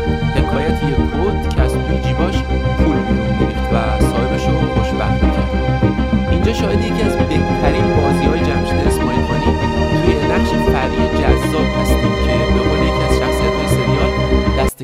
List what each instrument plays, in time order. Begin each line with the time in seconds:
Already playing: sub bass D#1, violin section A#4 G5
0.06 double bass section D#2, tuba D#2, cello section D#2, analog synth bass D#2, viola section G3
0.21 cello section D#2, analog synth bass D#3, viola section A#3, taiko low-mid
0.36 cello section D#2, tuba D#2, double bass section D#2, analog synth bass D#2, trombone section A#2 D#3, french horn section G3 G4, viola section D#4, taiko
0.51 cello section D#2, analog synth bass D#2, viola section A#3, taiko low-mid
0.66 cello section D#2, tuba D#2, analog synth bass D#2, double bass section D#2, viola section G3
0.82 cello section D#2, analog synth bass D#3, viola section A#3
0.96 cello section D#2, analog synth bass D#2, tuba D#2, double bass section D#2, viola section D#4, taiko
1.12 cello section D#2, analog synth bass D#2, viola section A#3
1.27 cello section D#2, double bass section D#2, tuba D#2, analog synth bass D#2, viola section G3
1.42 cello section D#2, analog synth bass D#2, viola section A#3
1.57 cello section C2, tuba C2, sub bass C2, double bass section C2, analog synth bass C2, trombone section C3 D#3, french horn section G3 G4, viola section D#4, violin section C5 G5, taiko
1.73 cello section C2, analog synth bass C3, viola section C4
1.87 cello section C2, analog synth bass C2, tuba C2, double bass section C2, viola section G3
2.03 cello section C2, analog synth bass C3, viola section C4
2.17 cello section C2, tuba C2, analog synth bass C2, double bass section C2, viola section D#4
2.33 cello section C2, analog synth bass C2, viola section C4, taiko low-mid
2.49 tuba C2, double bass section C2, cello section C2, analog synth bass C2, viola section G3
2.64 cello section C2, analog synth bass C3, viola section C4, taiko low-mid
2.78 tuba C2, double bass section C2, cello section C2, analog synth bass C2, trombone section C3 D#3, french horn section G3 G4, viola section D#4, taiko
2.94 analog synth bass C2, cello section C2, viola section C4, taiko low-mid
3.09 double bass section C2, analog synth bass C2, cello section C2, tuba C2, viola section G3
3.24 cello section C2, analog synth bass C3, viola section C4
3.39 double bass section C2, analog synth bass C2, cello section C2, tuba C2, viola section D#4, taiko
3.54 analog synth bass C2, cello section C2, viola section C4
3.69 analog synth bass C2, cello section C2, double bass section C2, tuba C2, viola section G3
3.85 analog synth bass C2, cello section C2, viola section C4
4.00 analog synth bass C2, double bass section C2, cello section C2, tuba C2, trombone section C3 D#3, french horn section G3 G4, viola section D#4, taiko
4.15 cello section C2, analog synth bass C3, viola section C4
4.30 tuba C2, double bass section C2, analog synth bass C2, cello section C2, viola section G3
4.45 cello section C2, analog synth bass C3, viola section C4
4.60 cello section C2, double bass section C2, tuba C2, analog synth bass C2, viola section D#4
4.76 cello section C2, analog synth bass C2, viola section C4, taiko low-mid
4.91 cello section C2, tuba C2, double bass section C2, analog synth bass C2, viola section G3
5.06 cello section C2, analog synth bass C3, viola section C4, taiko low-mid
5.21 cello section C2, tuba C2, double bass section C2, analog synth bass C2, trombone section C3 D#3, french horn section G3 G4, viola section D#4, taiko
5.36 cello section C2, analog synth bass C2, viola section C4, taiko low-mid
5.51 cello section C2, double bass section C2, analog synth bass C2, tuba C2, viola section G3
5.67 cello section C2, analog synth bass C3, viola section C4
5.81 cello section C2, double bass section C2, tuba C2, analog synth bass C2, viola section D#4, taiko low-mid
5.97 analog synth bass C2, cello section C2, viola section C4, taiko high
6.12 double bass section C2, analog synth bass C2, cello section C2, tuba C2, viola section G3, taiko high
6.27 analog synth bass C2, cello section C2, viola section C4, taiko low
6.42 double bass section F1, tuba F1, sub bass F1, cello section F2, analog synth bass F2, trombone section C3 F3, french horn section G#3 F4, viola section F4, violin section C5 G#5, taiko
6.58 cello section F2, analog synth bass F3, viola section C4
6.73 double bass section F1, tuba F1, cello section F2, analog synth bass F2, viola section G#3
6.88 cello section F2, analog synth bass F3, viola section C4
7.03 double bass section F1, tuba F1, analog synth bass F2, cello section F2, viola section F4
7.18 cello section F2, analog synth bass F2, viola section C4, taiko low-mid
7.33 double bass section F1, tuba F1, analog synth bass F2, cello section F2, viola section G#3
7.49 cello section F2, analog synth bass F3, viola section C4, taiko low-mid
7.63 tuba F1, double bass section F1, cello section F2, analog synth bass F2, viola section F4, taiko
7.79 cello section F2, analog synth bass F2, viola section C4, taiko low-mid
7.94 tuba F1, double bass section F1, cello section F2, analog synth bass F2, viola section G#3
8.09 cello section F2, analog synth bass F3, viola section C4
8.24 double bass section F1, tuba F1, cello section F2, analog synth bass F2, viola section F4, taiko
8.39 cello section F2, analog synth bass F2, viola section C4
8.55 tuba F1, double bass section F1, analog synth bass F2, cello section F2, viola section G#3
8.70 cello section F2, analog synth bass F2, viola section C4
8.85 sub bass D#1, cello section D#2, tuba D#2, double bass section D#2, analog synth bass D#2, trombone section A#2 D#3, french horn section G3 G4, viola section G4, violin section D#5 A#5, taiko
9.00 cello section D#2, analog synth bass D#3, viola section D#4
9.15 analog synth bass D#2, tuba D#2, cello section D#2, double bass section D#2, viola section A#3
9.30 cello section D#2, analog synth bass D#3, viola section D#4
9.45 cello section D#2, analog synth bass D#2, tuba D#2, double bass section D#2, viola section G4
9.61 cello section D#2, analog synth bass D#2, viola section D#4, taiko low-mid
9.76 cello section D#2, double bass section D#2, analog synth bass D#2, tuba D#2, viola section A#3
9.91 cello section D#2, analog synth bass D#3, viola section D#4, taiko low-mid
10.05 cello section D#2, analog synth bass D#2, tuba D#2, double bass section D#2, viola section G4, taiko
10.21 cello section D#2, analog synth bass D#2, viola section D#4, taiko low-mid
10.36 analog synth bass D#2, cello section D#2, tuba D#2, double bass section D#2, viola section A#3
10.51 cello section D#2, analog synth bass D#3, viola section D#4
10.65 cello section D#2, analog synth bass D#2, tuba D#2, double bass section D#2, viola section G4, taiko
10.81 cello section D#2, analog synth bass D#2, viola section D#4
10.97 cello section D#2, tuba D#2, analog synth bass D#2, double bass section D#2, viola section A#3
11.11 cello section D#2, analog synth bass D#2, viola section D#4
11.27 cello section C2, tuba C2, analog synth bass C2, double bass section C2, sub bass C2, trombone section C3 D#3, french horn section G3 G4, viola section G4, violin section D#5 C6, taiko, riser
11.42 cello section C2, analog synth bass C3, viola section D#4
11.57 cello section C2, double bass section C2, tuba C2, analog synth bass C2, viola section C4
11.73 cello section C2, analog synth bass C3, viola section D#4
11.88 cello section C2, analog synth bass C2, double bass section C2, tuba C2, viola section G4
12.03 cello section C2, analog synth bass C2, viola section D#4, taiko low-mid
12.18 cello section C2, tuba C2, analog synth bass C2, double bass section C2, viola section C4
12.33 cello section C2, analog synth bass C3, viola section D#4, taiko low-mid
12.48 cello section C2, double bass section C2, tuba C2, analog synth bass C2, viola section G4, taiko
12.63 cello section C2, analog synth bass C2, viola section D#4, taiko low-mid
12.79 cello section C2, analog synth bass C2, tuba C2, double bass section C2, viola section C4
12.93 cello section C2, analog synth bass C3, viola section D#4
13.09 cello section C2, tuba C2, double bass section C2, analog synth bass C2, viola section G4, taiko
13.24 cello section C2, analog synth bass C2, viola section D#4
13.40 cello section C2, double bass section C2, analog synth bass C2, tuba C2, viola section C4
13.55 cello section C2, analog synth bass C2, viola section D#4
13.70 cello section C2, tuba C2, double bass section C2, analog synth bass C2, viola section G4, taiko
13.85 cello section C2, analog synth bass C3, viola section D#4
14.00 cello section C2, tuba C2, analog synth bass C2, double bass section C2, viola section C4
14.15 cello section C2, analog synth bass C3, viola section D#4
14.30 tuba C2, cello section C2, double bass section C2, analog synth bass C2, viola section G4
14.45 cello section C2, analog synth bass C2, viola section D#4, taiko low-mid
14.61 double bass section C2, tuba C2, cello section C2, analog synth bass C2, viola section C4